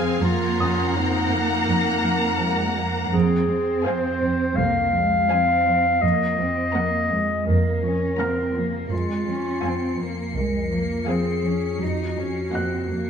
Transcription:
Already playing: F2 F3 C4 G#4 F5 G#5 F6 G#6 C7
0.23 F2 A#3 F4 F#5 A#5
0.60 F2 C#4 D#6
0.86 G6
0.96 F2 C4 D#4
1.32 F2 A#3
1.67 F2
1.76 C#7
2.04 F3
2.39 F3 G#3
2.76 F3 A#3
3.12 F2 C4 G#4
3.48 F2 C4
3.85 F2 C4 C5 F5 G#5
4.21 F2
4.56 C2 F2 A#3 F5
4.93 F3 G#3
5.30 F3 C4 F5 G#5
5.66 F3
6.02 F2 A#3 D#5
6.38 F2 C4
6.74 F2 A#3 F#5 A#5
7.11 F2 G#3
7.46 F2 A#3 A#4
7.83 F3 C#4
8.19 F3 A#3 C4 F#5 A#5 F6
8.56 F3 A#3
8.90 F2 G#3 F4 C7 C#7
9.27 F2 C#4
9.62 F2 C4 F5 G#5
10.00 F2 A#3
10.35 C2 F2 G#3 A#4
10.72 F3 A#3
11.06 F3 C4 G#4 F5 G#5
11.44 F3 C#4
11.80 F2 D#4 F#4
12.17 F2 C#4
12.52 F2 A#3 C4 D#5 F#5 F#6
12.90 F2 A#3

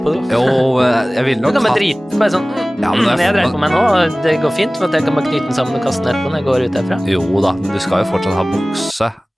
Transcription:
Already playing: F#3 F#4 A4 B4 E5 G#5
0.13 B3 E4 A4
0.57 C#3
0.77 B3 E4 F#4 A4 B4 E5 G#5
1.42 E3 G#3 C#4 D#4 G#4 C#5 D#5, shaker
1.46 F#5
1.68 shaker
1.90 shaker
2.11 G#3 C#4 D#4, shaker
2.33 B2 C#4, shaker
2.56 E4, shaker
2.77 G#3 C#4 D#4
3.01 shaker
3.20 F#2 E3 A#3 D#4 G#4 A#4 D#5, shaker
3.24 F#5
3.44 shaker
3.65 E3 A#3 D#4, shaker
3.70 F#4
3.88 D#4, shaker
4.09 C#3, shaker
4.14 E4
4.31 E3 A#3, shaker
4.54 shaker
4.76 D#4, shaker
4.96 B2 E3 A3 C#4 A4 B4, shaker
5.01 C#4 E5
5.20 shaker
5.25 D#4
5.48 B3
5.65 E3 A3 A#3 C#4, shaker
5.87 F#2, shaker
5.94 A3
6.09 shaker
6.13 C#4
6.32 E3 A3 C#4
6.53 shaker
6.72 A2 F#3 C#4 F#4, shaker
6.76 E4 A4 E5
6.98 shaker
7.19 F#3 C#4 E4, shaker
7.42 shaker
7.63 E3, shaker
7.68 C#4
7.86 F#3 C#4 E4, shaker
8.12 A4
8.31 G4, shaker
8.48 C#4 F#4
8.52 E3 G#3 C#4 D#4 G#4 D#5, shaker
8.56 G#4
8.74 shaker
8.79 E4

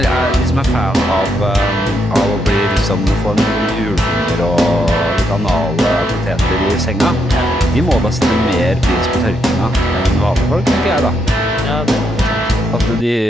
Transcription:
0.03 E1 E2 B2 E3, kick, ride
0.33 E2, kick, ride
0.38 E2 B2
0.64 E1 E2, kick, ride
0.68 B2
0.95 E1 E2 B2 E3, snare, ride
1.25 G1 E2 B2, ride
1.55 A1 A2 E3 A3, kick, ride
1.85 A1 A2 E3, ride
2.15 A1 A2, snare, ride
2.19 E3
2.46 A1 A2 E3 A3, kick, ride
2.76 A2 E3, kick, ride
3.06 A1 A2 E3, kick, ride
3.38 A1 A2 E3 A3, snare, ride
3.68 A1 A2 E3, ride
3.97 A1 A2 E3 A3, kick, ride
4.28 A1 A2 E3, ride
4.57 A1 A2 E3, snare, ride
4.88 A1 A2 E3 A3, kick, ride
5.18 A2 E3, kick, ride
5.48 A1 A2 E3, kick, ride
5.79 A1 A2 E3 A3, snare, ride
6.09 A1 A2 E3, ride
6.38 E1 E2 B2 E3, kick, ride
6.68 E1 E2 B2, ride
6.99 E1 E2 B2, snare, ride
7.31 E1 E2 B2 E3, kick, ride
7.61 E2 B2, kick, ride
7.91 E1 E2 B2, kick, ride
8.21 E1 E2 B2 E3, snare, ride
8.52 E1 E2 B2, ride
8.83 E1 E2 B2 E3, kick, ride
9.13 E1 E2 B2, ride
9.44 E1 E2 B2, snare, ride
9.75 E1 E2 B2 E3, kick, ride
10.05 E2 B2, kick, ride
10.36 E1 E2 B2, kick, ride
10.67 E1 E2 B2 E3, snare, ride
10.98 E1 E2 B2, ride
11.27 A1 A2 E3 A3, kick, ride
11.57 A1 A2 E3, ride
11.88 A1 A2 E3, snare, ride
12.19 A1 A2 E3 A3, kick, ride
12.50 A2 E3, kick, ride
12.80 A1 A2 E3, kick, ride

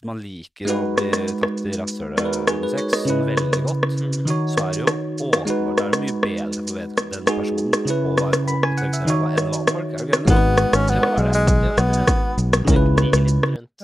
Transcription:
0.65 G#3 D#4 F#4, shaker
0.70 B4
0.98 cross-stick, shaker
1.13 cross-stick, shaker
1.28 shaker
1.43 cross-stick
1.57 shaker
1.73 shaker
1.88 shaker
2.16 G#3 D#4 F#4 A#4, cross-stick, shaker
2.25 B4
2.33 shaker
2.47 G#4, cross-stick, shaker
2.63 B4
2.78 C#5, shaker
2.93 D#5, cross-stick, shaker
3.05 C#3 C#4 E4, shaker
3.10 B4
3.37 cross-stick, shaker
3.53 cross-stick, shaker
3.68 shaker
3.83 cross-stick
3.97 shaker
4.13 shaker
4.25 D#3 D#4 F#4, shaker
4.30 C#5
4.57 cross-stick, shaker
4.73 shaker
4.87 cross-stick, shaker
5.18 shaker
5.33 cross-stick, shaker
5.45 G#3 D#4 F#4, shaker
5.50 B4
5.78 cross-stick, shaker
5.93 cross-stick, shaker
6.08 shaker
6.23 cross-stick
6.37 shaker
6.53 shaker
6.67 shaker
6.97 cross-stick, shaker
7.13 shaker
7.26 G#3 D#4 F#4 G#4, cross-stick, shaker
7.58 shaker
7.73 cross-stick, shaker
7.85 C#3 C#4 E4, shaker
7.90 B4
8.18 cross-stick, shaker
8.33 cross-stick, shaker
8.48 B5, shaker
8.63 G#5, cross-stick
8.77 F#5, shaker
8.93 E5, shaker
9.05 D#3 D#4 F#4, shaker
9.10 C#5
9.37 cross-stick, shaker
9.53 shaker
9.67 cross-stick, shaker
9.98 shaker
10.13 cross-stick, shaker
10.25 G#1 G#3 D#4 F#4, kick, shaker
10.29 B3 A#4
10.37 B4
10.57 cross-stick, shaker
10.73 G#1 C#4, cross-stick, shaker
10.88 B3, shaker
11.03 cross-stick
11.18 B1 G#3, shaker
11.33 G#3, shaker
11.47 kick, shaker
11.77 B1 B3, cross-stick, shaker
11.93 shaker
12.07 kick, cross-stick, shaker
12.37 B1, shaker
12.53 cross-stick, shaker
12.65 C#2 C#3 C#4 E4, kick, shaker
12.70 A#4
12.76 B4
12.98 cross-stick, shaker
13.13 C#2, cross-stick, shaker
13.28 shaker
13.43 cross-stick

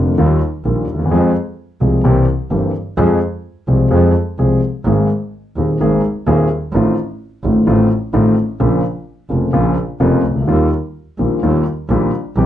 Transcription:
Already playing: F1 F2 D3 F3 A#3 F4
0.17 D#2 D#3 G3 A#3 F4
0.64 A#1 A#2 D#3 G3 A#3 F4
0.88 D#2
0.94 D2
0.99 D#2
1.05 E2
1.11 F2 F3 G#3 C4 G#4
1.81 C2 C3 F3 G#3 C4 G#4
2.04 C2 C3 E3 A#3 C4 G4
2.51 G1 G2 E3 A#3 C4 G4
2.97 F2 F3 G#3 C4 G#4
3.68 C2 C3 F3 G#3 C4 G#4
3.91 F2 F3 G#3 C4 G#4
4.38 C2 C3 F3 G#3 C4 G#4
4.85 G#1 G#2 D#3 A#3 C4 G#4
5.56 D#1 D#2 D#3 A#3 C4 G#4
5.80 G#1 G#2 D#3 A#3 C4 G#4
6.27 D#1 D#2 D#3 A#3 C4 G#4
6.73 A1 A2 D#3 A3 C4 F4
7.44 A1 A2 D#3 A3 C4 F4
7.66 A1 A2 D#3 A3 C4 F4
8.14 A1 A2 D#3 A3 C4 F4
8.60 A#1 A#2 C#3 F3 A#3 F4
9.30 F1 F2 C#3 F3 A#3 F4
9.53 A#1 A#2 C#3 F3 A#3 F4
10.00 F1 F2 C#3 F3 A#3 F4
10.25 C#2
10.31 C2
10.36 C#2
10.42 D2
10.47 D#2 D#3 G3 A#3 F4
11.18 A#1 A#2 D#3 G3 A#3 F4
11.42 D#2 D#3 G3 A#3 F4
11.89 A#1 A#2 D#3 G3 A#3 F4
12.36 C2 C3 E3 G3 C4 G4

